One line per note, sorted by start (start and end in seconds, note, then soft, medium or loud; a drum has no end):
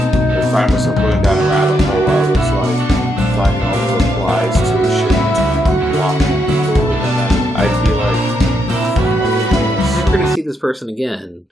0.00 0.12 B2 medium
0.00 0.13 A3 medium
0.00 1.20 A3 medium
0.00 0.14 C4 medium
0.00 1.20 C4 medium
0.00 0.69 D#4 loud
0.00 1.20 D#4 medium
0.00 0.14 F#4 medium
0.00 0.65 A4 medium
0.00 0.65 A5 loud
0.00 muted clean electric guitar stroke soft
0.00 closed hi-hat medium
0.12 0.34 B1 loud
0.12 0.89 B2 medium
0.12 0.89 A3 medium
0.12 0.90 C4 medium
0.12 0.90 F#4 medium
0.12 muted clean electric guitar stroke soft
0.12 kick loud
0.12 closed hi-hat medium
0.12 muted conga medium
0.12 low conga medium
0.29 0.41 C4 medium
0.29 0.42 D#4 medium
0.29 0.43 A4 medium
0.41 0.62 B2 loud
0.41 muted clean electric guitar stroke soft
0.41 open hi-hat medium
0.41 muted conga soft
0.56 muted clean electric guitar stroke soft
0.56 closed hi-hat soft
0.68 0.89 B2 loud
0.68 1.21 D#4 loud
0.68 muted clean electric guitar stroke soft
0.68 kick loud
0.68 snare medium
0.68 high conga medium
0.84 muted clean electric guitar stroke medium
0.84 high tom medium
0.96 1.17 C2 loud
0.96 1.17 C4 medium
0.96 1.13 D#4 loud
0.96 1.12 A4 loud
0.96 mid tom medium
0.96 high conga medium
1.12 muted clean electric guitar stroke soft
1.12 floor tom medium
1.23 1.36 D2 loud
1.23 1.44 D3 medium
1.23 2.34 D3 medium
1.23 2.33 F#3 medium
1.23 1.44 C#4 medium
1.23 2.33 D4 medium
1.23 2.34 E4 medium
1.23 1.44 E4 medium
1.23 1.44 F#4 medium
1.23 1.76 F#4 loud
1.23 2.32 D5 medium
1.23 muted clean electric guitar stroke soft
1.23 kick loud
1.23 crash loud
1.40 1.49 D2 medium
1.40 1.52 E4 medium
1.40 1.53 F#4 medium
1.40 1.55 C#5 medium
1.51 2.28 D3 medium
1.51 1.81 D3 loud
1.51 2.28 D4 medium
1.51 2.28 E4 medium
1.51 1.69 E4 medium
1.51 2.28 F#4 medium
1.51 1.69 F#4 medium
1.51 1.68 D5 medium
1.51 open hi-hat medium
1.68 muted clean electric guitar stroke medium
1.68 closed hi-hat medium
1.79 2.00 D2 loud
1.79 2.38 F#4 loud
1.79 muted clean electric guitar stroke soft
1.79 kick loud
1.79 snare loud
1.79 closed hi-hat medium
1.79 high conga medium
1.97 muted clean electric guitar stroke medium
2.07 2.27 D3 loud
2.07 2.27 E4 medium
2.07 2.23 F#4 medium
2.07 2.22 C#5 medium
2.07 open hi-hat medium
2.07 muted conga medium
2.07 low conga medium
2.23 muted clean electric guitar stroke soft
2.23 closed hi-hat medium
2.34 2.55 B1 loud
2.34 3.02 B2 medium
2.34 3.17 B2 medium
2.34 4.53 A3 medium
2.34 3.02 B3 medium
2.34 3.02 D4 medium
2.34 4.54 D4 loud
2.34 2.55 D4 medium
2.34 2.65 E4 loud
2.34 3.16 F#4 medium
2.34 2.50 F#4 medium
2.34 3.03 A4 medium
2.34 2.49 A4 medium
2.34 3.16 F#5 medium
2.34 kick loud
2.34 closed hi-hat medium
2.34 muted conga medium
2.51 muted clean electric guitar stroke medium
2.63 2.82 B2 medium
2.63 3.18 D4 medium
2.63 muted clean electric guitar stroke soft
2.63 open hi-hat medium
2.77 2.90 D4 medium
2.77 2.91 F#4 medium
2.77 2.91 A4 medium
2.77 closed hi-hat soft
2.90 3.10 B2 loud
2.90 muted clean electric guitar stroke soft
2.90 kick loud
2.90 snare loud
2.90 closed hi-hat medium
2.90 high conga medium
3.06 muted clean electric guitar stroke soft
3.17 3.49 A#1 loud
3.17 3.63 A#2 medium
3.17 4.55 C3 medium
3.17 3.63 A3 medium
3.17 3.37 C4 medium
3.17 3.63 D4 medium
3.17 3.33 D4 medium
3.17 4.31 D4 medium
3.17 4.53 F4 medium
3.17 3.32 A4 medium
3.17 3.63 C5 medium
3.17 4.53 F5 medium
3.17 open hi-hat medium
3.17 high conga medium
3.33 muted clean electric guitar stroke soft
3.33 closed hi-hat soft
3.45 muted clean electric guitar stroke soft
3.45 kick loud
3.45 closed hi-hat medium
3.60 3.70 A#1 loud
3.60 3.71 C4 medium
3.60 3.72 D4 medium
3.60 3.73 A4 medium
3.72 4.48 A#2 medium
3.72 3.93 A#2 loud
3.72 4.49 A3 medium
3.72 3.89 C4 medium
3.72 3.88 D4 medium
3.72 4.49 D4 medium
3.72 3.88 A#4 medium
3.72 3.80 B4 medium
3.72 open hi-hat medium
3.80 4.52 C5 medium
3.88 muted clean electric guitar stroke soft
3.88 closed hi-hat medium
3.99 4.20 A#1 loud
3.99 muted clean electric guitar stroke soft
3.99 kick loud
3.99 snare loud
3.99 closed hi-hat medium
3.99 high conga medium
4.16 muted clean electric guitar stroke medium
4.28 4.48 A#2 loud
4.28 4.48 C4 loud
4.28 4.43 D4 medium
4.28 4.58 E4 loud
4.28 4.42 A4 loud
4.28 open hi-hat medium
4.28 muted conga medium
4.43 muted clean electric guitar stroke soft
4.43 closed hi-hat medium
4.54 4.75 A1 loud
4.54 5.65 C#3 medium
4.54 5.44 G3 medium
4.54 4.75 G3 medium
4.54 5.65 G3 medium
4.54 5.44 A3 medium
4.54 5.65 B3 medium
4.54 4.71 C#4 loud
4.54 5.64 E4 medium
4.54 5.65 F#4 medium
4.54 5.14 F#4 loud
4.54 4.69 F#4 loud
4.54 5.44 B4 medium
4.54 5.44 C#5 medium
4.54 5.63 E5 medium
4.54 4.63 F5 medium
4.54 kick loud
4.54 closed hi-hat medium
4.54 muted conga medium
4.54 low conga medium
4.62 5.48 F#5 medium
4.71 muted clean electric guitar stroke medium
4.83 5.03 A2 medium
4.83 muted clean electric guitar stroke soft
4.83 open hi-hat medium
4.98 5.09 G3 medium
4.98 5.09 C#4 medium
4.98 5.10 F#4 medium
4.98 closed hi-hat soft
5.10 5.30 A2 medium
5.10 5.69 E4 loud
5.10 muted clean electric guitar stroke soft
5.10 kick loud
5.10 snare loud
5.10 closed hi-hat medium
5.10 high conga medium
5.25 muted clean electric guitar stroke medium
5.36 5.59 C#2 loud
5.36 5.57 G3 medium
5.36 5.53 C#4 medium
5.36 5.51 F#4 loud
5.36 open hi-hat medium
5.36 high conga medium
5.53 muted clean electric guitar stroke medium
5.53 closed hi-hat soft
5.65 5.77 D2 loud
5.65 5.85 D3 medium
5.65 6.75 F#3 medium
5.65 5.85 C#4 medium
5.65 6.75 C#4 medium
5.65 5.86 E4 medium
5.65 6.75 E4 medium
5.65 6.74 F#4 medium
5.65 5.86 F#4 medium
5.65 5.98 F#4 loud
5.65 6.74 F#5 medium
5.65 muted clean electric guitar stroke soft
5.65 kick loud
5.65 closed hi-hat medium
5.80 5.90 D2 medium
5.80 5.91 F#3 medium
5.80 5.92 C#4 medium
5.80 5.93 E4 medium
5.92 6.69 D3 medium
5.92 6.22 D3 loud
5.92 6.09 F#3 medium
5.92 6.69 C#4 medium
5.92 6.08 C#4 medium
5.92 6.69 E4 medium
5.92 6.08 F#4 medium
5.92 6.70 F#4 medium
5.92 open hi-hat medium
6.08 muted clean electric guitar stroke soft
6.08 closed hi-hat medium
6.20 6.41 D2 loud
6.20 6.80 F#4 loud
6.20 muted clean electric guitar stroke soft
6.20 kick loud
6.20 snare loud
6.20 closed hi-hat medium
6.20 high conga medium
6.36 muted clean electric guitar stroke soft
6.48 6.69 D3 loud
6.48 6.68 F#3 loud
6.48 6.64 C#4 medium
6.48 6.62 E4 loud
6.48 open hi-hat medium
6.48 muted conga medium
6.48 low conga medium
6.63 muted clean electric guitar stroke soft
6.63 closed hi-hat medium
6.75 6.96 B1 loud
6.75 7.43 B2 medium
6.75 7.58 B2 medium
6.75 7.58 A3 medium
6.75 7.43 B3 medium
6.75 7.43 D4 medium
6.75 8.94 D4 medium
6.75 7.05 E4 medium
6.75 6.83 G#4 medium
6.75 7.57 A4 medium
6.75 7.57 A5 loud
6.75 muted clean electric guitar stroke soft
6.75 kick loud
6.75 closed hi-hat medium
6.75 muted conga medium
6.83 7.47 A4 medium
6.91 7.02 B3 medium
6.91 7.03 D4 medium
6.91 7.04 A4 loud
7.03 7.24 B2 medium
7.03 7.20 B3 medium
7.03 7.19 D4 medium
7.03 7.18 A4 medium
7.03 open hi-hat medium
7.03 muted conga soft
7.18 muted clean electric guitar stroke soft
7.18 closed hi-hat soft
7.30 7.51 B2 loud
7.30 muted clean electric guitar stroke soft
7.30 kick loud
7.30 snare loud
7.30 closed hi-hat medium
7.30 high conga medium
7.46 muted clean electric guitar stroke medium
7.57 7.90 A#1 loud
7.57 8.04 A#2 medium
7.57 8.94 C3 medium
7.57 8.94 A#3 medium
7.57 8.04 A#3 medium
7.57 7.78 C4 medium
7.57 7.73 D4 medium
7.57 8.04 D4 medium
7.57 8.65 D4 medium
7.57 7.72 A4 loud
7.57 8.94 A#4 medium
7.57 7.66 B4 medium
7.57 8.94 A#5 medium
7.57 open hi-hat medium
7.57 high conga medium
7.65 8.07 C5 medium
7.73 muted clean electric guitar stroke soft
7.73 closed hi-hat soft
7.85 muted clean electric guitar stroke soft
7.85 kick loud
7.85 closed hi-hat medium
7.99 8.11 A#1 loud
7.99 8.11 C4 medium
7.99 8.12 D4 medium
7.99 8.14 A4 medium
8.13 8.89 A#2 medium
8.13 8.34 A#2 loud
8.13 8.89 A#3 medium
8.13 8.29 C4 medium
8.13 8.28 D4 medium
8.13 8.90 D4 medium
8.13 8.28 A#4 medium
8.13 8.90 C5 medium
8.13 open hi-hat medium
8.29 muted clean electric guitar stroke soft
8.29 closed hi-hat medium
8.40 8.61 A#1 loud
8.40 muted clean electric guitar stroke medium
8.40 kick loud
8.40 snare loud
8.40 closed hi-hat medium
8.40 high conga medium
8.56 muted clean electric guitar stroke soft
8.68 8.89 A#2 loud
8.68 8.88 C4 medium
8.68 8.85 D4 medium
8.68 9.00 E4 loud
8.68 8.84 A4 loud
8.68 open hi-hat medium
8.68 muted conga medium
8.85 muted clean electric guitar stroke medium
8.85 closed hi-hat medium
8.96 9.16 A1 loud
8.96 9.85 G3 medium
8.96 9.16 G3 medium
8.96 10.06 G3 medium
8.96 9.85 A3 medium
8.96 10.06 B3 medium
8.96 10.36 C#4 medium
8.96 9.12 C#4 medium
8.96 10.06 F#4 medium
8.96 9.11 F#4 medium
8.96 9.55 F#4 loud
8.96 9.85 B4 medium
8.96 10.05 B4 medium
8.96 9.85 C#5 medium
8.96 9.86 F#5 medium
8.96 10.05 B5 loud
8.96 kick loud
8.96 closed hi-hat medium
8.96 muted conga medium
8.96 low conga medium
9.12 muted clean electric guitar stroke soft
9.24 9.44 A2 loud
9.24 muted clean electric guitar stroke soft
9.24 open hi-hat medium
9.39 9.50 G3 medium
9.39 9.51 C#4 medium
9.39 9.51 F#4 medium
9.39 closed hi-hat soft
9.51 9.72 A2 medium
9.51 10.09 E4 loud
9.51 muted clean electric guitar stroke soft
9.51 kick loud
9.51 snare loud
9.51 closed hi-hat medium
9.51 high conga medium
9.66 muted clean electric guitar stroke medium
9.78 10.00 C#2 medium
9.78 9.98 G3 medium
9.78 9.93 C#4 medium
9.78 9.92 F#4 medium
9.78 open hi-hat medium
9.78 high conga loud
9.94 muted clean electric guitar stroke medium
9.94 closed hi-hat soft
10.06 10.18 D2 loud
10.06 10.26 D3 medium
10.06 10.36 F#3 medium
10.06 10.26 C#4 medium
10.06 10.26 E4 medium
10.06 10.36 E4 medium
10.06 10.36 F#4 loud
10.06 10.27 F#4 medium
10.06 10.36 A4 medium
10.06 10.36 A5 medium
10.06 muted clean electric guitar stroke soft
10.06 kick loud
10.06 closed hi-hat medium
10.22 10.32 D2 medium
10.22 10.32 F#3 medium
10.22 10.33 C#4 medium
10.22 10.34 E4 medium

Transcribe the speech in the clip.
I'd, I'd find myself going down a rabbit hole where I was like finding all the replies to a shitty tweet and blocking people and then I'd I'd be like, Why the fuck am I doing this? I'm never going to see this person again.